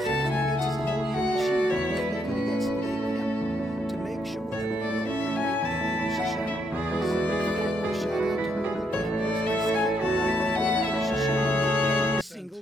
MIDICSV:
0, 0, Header, 1, 4, 480
1, 0, Start_track
1, 0, Key_signature, 3, "major"
1, 0, Tempo, 548446
1, 57, Time_signature, 4, 2, 24, 8
1, 1497, Tempo, 560748
1, 4857, Tempo, 545455
1, 10644, End_track
2, 0, Start_track
2, 0, Title_t, "Violin"
2, 0, Program_c, 0, 40
2, 41, Note_on_c, 0, 81, 80
2, 268, Note_off_c, 0, 81, 0
2, 273, Note_on_c, 0, 80, 66
2, 503, Note_off_c, 0, 80, 0
2, 508, Note_on_c, 0, 78, 75
2, 578, Note_off_c, 0, 78, 0
2, 761, Note_on_c, 0, 76, 66
2, 831, Note_off_c, 0, 76, 0
2, 988, Note_on_c, 0, 78, 67
2, 1234, Note_on_c, 0, 74, 69
2, 1247, Note_off_c, 0, 78, 0
2, 1488, Note_on_c, 0, 73, 66
2, 1501, Note_off_c, 0, 74, 0
2, 1727, Note_on_c, 0, 71, 59
2, 1739, Note_off_c, 0, 73, 0
2, 1852, Note_off_c, 0, 71, 0
2, 1867, Note_on_c, 0, 69, 53
2, 1966, Note_off_c, 0, 69, 0
2, 1971, Note_on_c, 0, 71, 66
2, 2452, Note_on_c, 0, 69, 50
2, 2465, Note_off_c, 0, 71, 0
2, 3417, Note_off_c, 0, 69, 0
2, 3903, Note_on_c, 0, 73, 61
2, 3971, Note_off_c, 0, 73, 0
2, 4151, Note_on_c, 0, 74, 63
2, 4369, Note_off_c, 0, 74, 0
2, 4375, Note_on_c, 0, 76, 69
2, 4622, Note_on_c, 0, 80, 71
2, 4635, Note_off_c, 0, 76, 0
2, 4868, Note_on_c, 0, 81, 63
2, 4881, Note_off_c, 0, 80, 0
2, 5338, Note_off_c, 0, 81, 0
2, 5343, Note_on_c, 0, 78, 71
2, 5414, Note_off_c, 0, 78, 0
2, 5594, Note_on_c, 0, 76, 59
2, 5664, Note_off_c, 0, 76, 0
2, 5828, Note_on_c, 0, 74, 75
2, 7485, Note_off_c, 0, 74, 0
2, 7755, Note_on_c, 0, 73, 73
2, 7826, Note_off_c, 0, 73, 0
2, 7984, Note_on_c, 0, 74, 71
2, 8226, Note_on_c, 0, 76, 83
2, 8240, Note_off_c, 0, 74, 0
2, 8469, Note_off_c, 0, 76, 0
2, 8474, Note_on_c, 0, 80, 79
2, 8545, Note_off_c, 0, 80, 0
2, 8715, Note_on_c, 0, 81, 80
2, 9185, Note_on_c, 0, 78, 96
2, 9198, Note_off_c, 0, 81, 0
2, 9439, Note_on_c, 0, 76, 77
2, 9452, Note_off_c, 0, 78, 0
2, 9657, Note_off_c, 0, 76, 0
2, 9662, Note_on_c, 0, 73, 101
2, 10644, Note_off_c, 0, 73, 0
2, 10644, End_track
3, 0, Start_track
3, 0, Title_t, "Cello"
3, 0, Program_c, 1, 42
3, 45, Note_on_c, 1, 69, 58
3, 525, Note_off_c, 1, 69, 0
3, 536, Note_on_c, 1, 68, 55
3, 998, Note_on_c, 1, 66, 64
3, 1011, Note_off_c, 1, 68, 0
3, 1498, Note_on_c, 1, 64, 56
3, 1510, Note_off_c, 1, 66, 0
3, 1978, Note_off_c, 1, 64, 0
3, 1994, Note_on_c, 1, 61, 45
3, 3639, Note_off_c, 1, 61, 0
3, 3908, Note_on_c, 1, 69, 56
3, 4349, Note_off_c, 1, 69, 0
3, 4376, Note_on_c, 1, 61, 49
3, 4840, Note_off_c, 1, 61, 0
3, 4845, Note_on_c, 1, 64, 68
3, 5795, Note_off_c, 1, 64, 0
3, 5823, Note_on_c, 1, 68, 59
3, 6066, Note_on_c, 1, 66, 56
3, 6079, Note_off_c, 1, 68, 0
3, 6293, Note_off_c, 1, 66, 0
3, 6298, Note_on_c, 1, 68, 58
3, 6532, Note_off_c, 1, 68, 0
3, 6537, Note_on_c, 1, 69, 61
3, 6608, Note_off_c, 1, 69, 0
3, 6795, Note_on_c, 1, 68, 66
3, 6866, Note_off_c, 1, 68, 0
3, 7025, Note_on_c, 1, 66, 60
3, 7262, Note_off_c, 1, 66, 0
3, 7268, Note_on_c, 1, 64, 60
3, 7338, Note_off_c, 1, 64, 0
3, 7502, Note_on_c, 1, 68, 61
3, 7573, Note_off_c, 1, 68, 0
3, 7753, Note_on_c, 1, 69, 69
3, 8709, Note_on_c, 1, 66, 76
3, 8723, Note_off_c, 1, 69, 0
3, 8941, Note_on_c, 1, 64, 64
3, 8954, Note_off_c, 1, 66, 0
3, 9651, Note_off_c, 1, 64, 0
3, 9657, Note_on_c, 1, 69, 72
3, 9900, Note_on_c, 1, 68, 71
3, 9913, Note_off_c, 1, 69, 0
3, 10610, Note_on_c, 1, 66, 77
3, 10623, Note_off_c, 1, 68, 0
3, 10644, Note_off_c, 1, 66, 0
3, 10644, End_track
4, 0, Start_track
4, 0, Title_t, "Grand piano"
4, 0, Program_c, 2, 0
4, 0, Control_c, 2, 64, 127
4, 50, Note_on_c, 2, 37, 57
4, 73, Control_c, 2, 64, 0
4, 207, Note_off_c, 2, 37, 0
4, 214, Note_on_c, 2, 57, 43
4, 218, Note_on_c, 2, 64, 44
4, 223, Note_on_c, 2, 76, 45
4, 225, Control_c, 2, 64, 127
4, 354, Note_off_c, 2, 57, 0
4, 354, Note_off_c, 2, 64, 0
4, 361, Note_off_c, 2, 76, 0
4, 367, Note_on_c, 2, 57, 41
4, 368, Note_on_c, 2, 64, 41
4, 374, Note_on_c, 2, 76, 44
4, 512, Note_off_c, 2, 57, 0
4, 513, Note_off_c, 2, 64, 0
4, 516, Note_off_c, 2, 76, 0
4, 529, Note_on_c, 2, 57, 42
4, 532, Note_on_c, 2, 64, 42
4, 534, Note_on_c, 2, 76, 44
4, 673, Note_off_c, 2, 57, 0
4, 675, Note_off_c, 2, 64, 0
4, 676, Note_off_c, 2, 76, 0
4, 691, Note_on_c, 2, 57, 44
4, 691, Note_on_c, 2, 64, 41
4, 694, Note_on_c, 2, 76, 45
4, 828, Note_off_c, 2, 57, 0
4, 834, Note_off_c, 2, 64, 0
4, 836, Note_off_c, 2, 76, 0
4, 842, Note_on_c, 2, 57, 39
4, 847, Note_on_c, 2, 64, 37
4, 849, Note_on_c, 2, 76, 45
4, 990, Note_off_c, 2, 57, 0
4, 993, Note_off_c, 2, 64, 0
4, 994, Note_off_c, 2, 76, 0
4, 1012, Note_on_c, 2, 38, 50
4, 1029, Control_c, 2, 64, 0
4, 1168, Note_off_c, 2, 38, 0
4, 1173, Note_on_c, 2, 57, 40
4, 1177, Note_on_c, 2, 66, 38
4, 1182, Note_on_c, 2, 74, 44
4, 1191, Control_c, 2, 64, 127
4, 1318, Note_off_c, 2, 57, 0
4, 1321, Note_off_c, 2, 66, 0
4, 1323, Note_off_c, 2, 74, 0
4, 1332, Note_on_c, 2, 57, 41
4, 1335, Note_on_c, 2, 66, 40
4, 1341, Note_on_c, 2, 74, 43
4, 1480, Note_off_c, 2, 57, 0
4, 1481, Note_off_c, 2, 66, 0
4, 1484, Note_off_c, 2, 74, 0
4, 1503, Note_on_c, 2, 40, 50
4, 1512, Control_c, 2, 64, 0
4, 1655, Note_off_c, 2, 40, 0
4, 1658, Note_on_c, 2, 56, 35
4, 1666, Note_on_c, 2, 64, 33
4, 1669, Note_on_c, 2, 74, 37
4, 1679, Control_c, 2, 64, 127
4, 1802, Note_off_c, 2, 56, 0
4, 1806, Note_off_c, 2, 64, 0
4, 1807, Note_off_c, 2, 74, 0
4, 1820, Note_on_c, 2, 56, 32
4, 1824, Note_on_c, 2, 64, 34
4, 1828, Note_on_c, 2, 74, 39
4, 1964, Note_off_c, 2, 56, 0
4, 1965, Note_off_c, 2, 64, 0
4, 1968, Note_off_c, 2, 74, 0
4, 1986, Note_on_c, 2, 45, 42
4, 1996, Control_c, 2, 64, 0
4, 2139, Note_off_c, 2, 45, 0
4, 2148, Note_on_c, 2, 57, 34
4, 2153, Note_on_c, 2, 64, 33
4, 2157, Note_on_c, 2, 73, 35
4, 2164, Control_c, 2, 64, 127
4, 2289, Note_off_c, 2, 57, 0
4, 2291, Note_off_c, 2, 64, 0
4, 2294, Note_off_c, 2, 73, 0
4, 2314, Note_on_c, 2, 57, 32
4, 2318, Note_on_c, 2, 64, 29
4, 2318, Note_on_c, 2, 73, 34
4, 2452, Note_off_c, 2, 57, 0
4, 2454, Note_off_c, 2, 64, 0
4, 2454, Note_off_c, 2, 73, 0
4, 2473, Note_on_c, 2, 57, 29
4, 2474, Note_on_c, 2, 64, 33
4, 2476, Note_on_c, 2, 73, 35
4, 2611, Note_off_c, 2, 57, 0
4, 2612, Note_off_c, 2, 64, 0
4, 2613, Note_off_c, 2, 73, 0
4, 2624, Note_on_c, 2, 57, 31
4, 2626, Note_on_c, 2, 64, 31
4, 2630, Note_on_c, 2, 73, 36
4, 2766, Note_off_c, 2, 57, 0
4, 2767, Note_off_c, 2, 64, 0
4, 2770, Note_off_c, 2, 73, 0
4, 2784, Note_on_c, 2, 57, 31
4, 2789, Note_on_c, 2, 64, 31
4, 2791, Note_on_c, 2, 73, 34
4, 2926, Note_off_c, 2, 57, 0
4, 2929, Note_off_c, 2, 64, 0
4, 2930, Note_off_c, 2, 73, 0
4, 2951, Note_on_c, 2, 40, 34
4, 3101, Note_off_c, 2, 40, 0
4, 3104, Note_on_c, 2, 57, 31
4, 3104, Note_on_c, 2, 64, 30
4, 3107, Note_on_c, 2, 73, 36
4, 3247, Note_off_c, 2, 57, 0
4, 3247, Note_off_c, 2, 64, 0
4, 3249, Note_off_c, 2, 73, 0
4, 3267, Note_on_c, 2, 57, 32
4, 3267, Note_on_c, 2, 73, 34
4, 3269, Note_on_c, 2, 64, 33
4, 3409, Note_off_c, 2, 57, 0
4, 3409, Note_off_c, 2, 73, 0
4, 3410, Note_off_c, 2, 64, 0
4, 3428, Note_on_c, 2, 57, 32
4, 3433, Note_on_c, 2, 64, 30
4, 3433, Note_on_c, 2, 73, 34
4, 3571, Note_off_c, 2, 57, 0
4, 3573, Note_off_c, 2, 64, 0
4, 3573, Note_off_c, 2, 73, 0
4, 3590, Note_on_c, 2, 57, 30
4, 3592, Note_on_c, 2, 64, 30
4, 3594, Note_on_c, 2, 73, 33
4, 3729, Note_off_c, 2, 57, 0
4, 3733, Note_off_c, 2, 64, 0
4, 3735, Note_off_c, 2, 73, 0
4, 3742, Note_on_c, 2, 57, 29
4, 3746, Note_on_c, 2, 64, 28
4, 3754, Note_on_c, 2, 73, 34
4, 3887, Note_off_c, 2, 57, 0
4, 3890, Note_off_c, 2, 64, 0
4, 3894, Note_off_c, 2, 73, 0
4, 3901, Note_on_c, 2, 45, 46
4, 3921, Control_c, 2, 64, 0
4, 4057, Note_off_c, 2, 45, 0
4, 4058, Note_on_c, 2, 57, 40
4, 4062, Note_on_c, 2, 64, 37
4, 4066, Note_on_c, 2, 73, 41
4, 4089, Control_c, 2, 64, 127
4, 4203, Note_off_c, 2, 57, 0
4, 4206, Note_off_c, 2, 64, 0
4, 4208, Note_off_c, 2, 73, 0
4, 4219, Note_on_c, 2, 57, 34
4, 4223, Note_on_c, 2, 64, 36
4, 4230, Note_on_c, 2, 73, 37
4, 4356, Note_off_c, 2, 57, 0
4, 4361, Note_off_c, 2, 64, 0
4, 4362, Note_off_c, 2, 73, 0
4, 4369, Note_on_c, 2, 57, 35
4, 4374, Note_on_c, 2, 64, 35
4, 4375, Note_on_c, 2, 73, 38
4, 4515, Note_off_c, 2, 57, 0
4, 4519, Note_off_c, 2, 64, 0
4, 4520, Note_off_c, 2, 73, 0
4, 4528, Note_on_c, 2, 57, 39
4, 4534, Note_on_c, 2, 64, 39
4, 4540, Note_on_c, 2, 73, 41
4, 4672, Note_off_c, 2, 57, 0
4, 4678, Note_off_c, 2, 64, 0
4, 4682, Note_off_c, 2, 73, 0
4, 4685, Note_on_c, 2, 57, 40
4, 4691, Note_on_c, 2, 64, 42
4, 4697, Note_on_c, 2, 73, 43
4, 4833, Note_off_c, 2, 57, 0
4, 4836, Note_off_c, 2, 64, 0
4, 4840, Note_off_c, 2, 73, 0
4, 4846, Note_on_c, 2, 40, 44
4, 5002, Note_on_c, 2, 57, 41
4, 5008, Note_off_c, 2, 40, 0
4, 5009, Note_on_c, 2, 64, 40
4, 5010, Note_on_c, 2, 73, 42
4, 5154, Note_off_c, 2, 57, 0
4, 5158, Note_off_c, 2, 64, 0
4, 5159, Note_off_c, 2, 73, 0
4, 5167, Note_on_c, 2, 57, 40
4, 5171, Note_on_c, 2, 64, 39
4, 5176, Note_on_c, 2, 73, 41
4, 5316, Note_off_c, 2, 57, 0
4, 5319, Note_off_c, 2, 64, 0
4, 5322, Note_off_c, 2, 73, 0
4, 5329, Note_on_c, 2, 57, 42
4, 5335, Note_on_c, 2, 64, 43
4, 5336, Note_on_c, 2, 73, 43
4, 5478, Note_off_c, 2, 57, 0
4, 5481, Note_off_c, 2, 64, 0
4, 5481, Note_off_c, 2, 73, 0
4, 5501, Note_on_c, 2, 57, 39
4, 5502, Note_on_c, 2, 64, 41
4, 5505, Note_on_c, 2, 73, 46
4, 5644, Note_off_c, 2, 57, 0
4, 5645, Note_off_c, 2, 64, 0
4, 5646, Note_off_c, 2, 73, 0
4, 5659, Note_on_c, 2, 57, 41
4, 5662, Note_on_c, 2, 64, 39
4, 5666, Note_on_c, 2, 73, 43
4, 5804, Note_off_c, 2, 57, 0
4, 5805, Note_off_c, 2, 64, 0
4, 5808, Note_off_c, 2, 73, 0
4, 5810, Note_on_c, 2, 40, 54
4, 5837, Control_c, 2, 64, 0
4, 5967, Control_c, 2, 64, 127
4, 5972, Note_off_c, 2, 40, 0
4, 5979, Note_on_c, 2, 56, 42
4, 5983, Note_on_c, 2, 64, 43
4, 5986, Note_on_c, 2, 71, 43
4, 6125, Note_off_c, 2, 56, 0
4, 6127, Note_off_c, 2, 64, 0
4, 6129, Note_off_c, 2, 71, 0
4, 6150, Note_on_c, 2, 56, 38
4, 6154, Note_on_c, 2, 64, 39
4, 6157, Note_on_c, 2, 71, 46
4, 6292, Note_off_c, 2, 56, 0
4, 6294, Note_off_c, 2, 64, 0
4, 6296, Note_off_c, 2, 71, 0
4, 6306, Note_on_c, 2, 56, 39
4, 6311, Note_on_c, 2, 64, 43
4, 6315, Note_on_c, 2, 71, 48
4, 6451, Note_off_c, 2, 56, 0
4, 6454, Note_off_c, 2, 64, 0
4, 6456, Note_off_c, 2, 71, 0
4, 6469, Note_on_c, 2, 56, 42
4, 6475, Note_on_c, 2, 64, 42
4, 6476, Note_on_c, 2, 71, 49
4, 6613, Note_off_c, 2, 56, 0
4, 6616, Note_off_c, 2, 64, 0
4, 6617, Note_off_c, 2, 71, 0
4, 6630, Note_on_c, 2, 56, 42
4, 6635, Note_on_c, 2, 64, 41
4, 6638, Note_on_c, 2, 71, 45
4, 6773, Note_off_c, 2, 56, 0
4, 6776, Note_off_c, 2, 64, 0
4, 6778, Note_off_c, 2, 71, 0
4, 6784, Note_on_c, 2, 47, 50
4, 6942, Note_off_c, 2, 47, 0
4, 6946, Note_on_c, 2, 56, 47
4, 6948, Note_on_c, 2, 64, 45
4, 6955, Note_on_c, 2, 71, 51
4, 7092, Note_off_c, 2, 56, 0
4, 7094, Note_off_c, 2, 64, 0
4, 7097, Note_off_c, 2, 71, 0
4, 7107, Note_on_c, 2, 56, 44
4, 7107, Note_on_c, 2, 64, 43
4, 7112, Note_on_c, 2, 71, 47
4, 7250, Note_off_c, 2, 56, 0
4, 7254, Note_off_c, 2, 64, 0
4, 7257, Note_off_c, 2, 71, 0
4, 7263, Note_on_c, 2, 56, 47
4, 7267, Note_on_c, 2, 64, 44
4, 7274, Note_on_c, 2, 71, 49
4, 7412, Note_off_c, 2, 56, 0
4, 7415, Note_off_c, 2, 64, 0
4, 7418, Note_off_c, 2, 71, 0
4, 7430, Note_on_c, 2, 56, 43
4, 7433, Note_on_c, 2, 64, 44
4, 7437, Note_on_c, 2, 71, 50
4, 7577, Note_off_c, 2, 56, 0
4, 7579, Note_off_c, 2, 64, 0
4, 7581, Note_off_c, 2, 71, 0
4, 7597, Note_on_c, 2, 56, 43
4, 7600, Note_on_c, 2, 64, 44
4, 7600, Note_on_c, 2, 71, 49
4, 7741, Note_off_c, 2, 56, 0
4, 7742, Note_off_c, 2, 71, 0
4, 7743, Note_off_c, 2, 64, 0
4, 7754, Note_on_c, 2, 33, 56
4, 7771, Control_c, 2, 64, 0
4, 7910, Note_off_c, 2, 33, 0
4, 7914, Control_c, 2, 64, 127
4, 7916, Note_on_c, 2, 57, 48
4, 7918, Note_on_c, 2, 64, 45
4, 7925, Note_on_c, 2, 73, 51
4, 8058, Note_off_c, 2, 57, 0
4, 8060, Note_off_c, 2, 64, 0
4, 8064, Note_off_c, 2, 73, 0
4, 8071, Note_on_c, 2, 57, 48
4, 8077, Note_on_c, 2, 64, 41
4, 8081, Note_on_c, 2, 73, 48
4, 8216, Note_off_c, 2, 57, 0
4, 8219, Note_off_c, 2, 64, 0
4, 8221, Note_off_c, 2, 73, 0
4, 8234, Note_on_c, 2, 57, 50
4, 8236, Note_on_c, 2, 64, 47
4, 8241, Note_on_c, 2, 73, 50
4, 8377, Note_off_c, 2, 57, 0
4, 8379, Note_off_c, 2, 64, 0
4, 8381, Note_off_c, 2, 73, 0
4, 8398, Note_on_c, 2, 57, 49
4, 8399, Note_on_c, 2, 64, 46
4, 8404, Note_on_c, 2, 73, 52
4, 8540, Note_off_c, 2, 57, 0
4, 8540, Note_off_c, 2, 64, 0
4, 8543, Note_off_c, 2, 73, 0
4, 8563, Note_on_c, 2, 57, 45
4, 8567, Note_on_c, 2, 64, 50
4, 8569, Note_on_c, 2, 73, 53
4, 8703, Note_off_c, 2, 57, 0
4, 8705, Note_off_c, 2, 64, 0
4, 8706, Note_off_c, 2, 73, 0
4, 8720, Note_on_c, 2, 40, 53
4, 8871, Note_off_c, 2, 40, 0
4, 8887, Note_on_c, 2, 57, 51
4, 8891, Note_on_c, 2, 64, 51
4, 8891, Note_on_c, 2, 73, 55
4, 9023, Note_off_c, 2, 57, 0
4, 9025, Note_off_c, 2, 64, 0
4, 9025, Note_off_c, 2, 73, 0
4, 9046, Note_on_c, 2, 64, 50
4, 9048, Note_on_c, 2, 57, 46
4, 9052, Note_on_c, 2, 73, 53
4, 9181, Note_off_c, 2, 64, 0
4, 9182, Note_off_c, 2, 57, 0
4, 9185, Note_off_c, 2, 73, 0
4, 9202, Note_on_c, 2, 57, 51
4, 9210, Note_on_c, 2, 64, 49
4, 9211, Note_on_c, 2, 73, 55
4, 9338, Note_off_c, 2, 57, 0
4, 9342, Note_off_c, 2, 64, 0
4, 9343, Note_off_c, 2, 73, 0
4, 9358, Note_on_c, 2, 57, 50
4, 9358, Note_on_c, 2, 64, 51
4, 9360, Note_on_c, 2, 73, 53
4, 9495, Note_off_c, 2, 57, 0
4, 9495, Note_off_c, 2, 64, 0
4, 9496, Note_off_c, 2, 73, 0
4, 9515, Note_on_c, 2, 57, 51
4, 9517, Note_on_c, 2, 64, 52
4, 9520, Note_on_c, 2, 73, 51
4, 9652, Note_off_c, 2, 57, 0
4, 9654, Note_off_c, 2, 64, 0
4, 9656, Note_off_c, 2, 73, 0
4, 9669, Note_on_c, 2, 37, 69
4, 9679, Control_c, 2, 64, 0
4, 9819, Note_off_c, 2, 37, 0
4, 9825, Control_c, 2, 64, 127
4, 9827, Note_on_c, 2, 57, 56
4, 9831, Note_on_c, 2, 64, 49
4, 9836, Note_on_c, 2, 76, 55
4, 9967, Note_off_c, 2, 57, 0
4, 9968, Note_off_c, 2, 64, 0
4, 9971, Note_off_c, 2, 76, 0
4, 9981, Note_on_c, 2, 57, 53
4, 9982, Note_on_c, 2, 64, 48
4, 9988, Note_on_c, 2, 76, 51
4, 10122, Note_off_c, 2, 57, 0
4, 10123, Note_off_c, 2, 64, 0
4, 10127, Note_off_c, 2, 76, 0
4, 10135, Note_on_c, 2, 57, 51
4, 10138, Note_on_c, 2, 64, 48
4, 10142, Note_on_c, 2, 76, 56
4, 10280, Note_off_c, 2, 57, 0
4, 10281, Note_off_c, 2, 64, 0
4, 10284, Note_off_c, 2, 76, 0
4, 10303, Note_on_c, 2, 57, 53
4, 10310, Note_on_c, 2, 64, 52
4, 10312, Note_on_c, 2, 76, 59
4, 10444, Note_off_c, 2, 57, 0
4, 10448, Note_off_c, 2, 64, 0
4, 10449, Note_off_c, 2, 76, 0
4, 10459, Note_on_c, 2, 57, 51
4, 10464, Note_on_c, 2, 64, 51
4, 10467, Note_on_c, 2, 76, 57
4, 10602, Note_off_c, 2, 57, 0
4, 10605, Note_off_c, 2, 64, 0
4, 10607, Note_off_c, 2, 76, 0
4, 10615, Note_on_c, 2, 37, 58
4, 10644, Note_off_c, 2, 37, 0
4, 10644, End_track
0, 0, End_of_file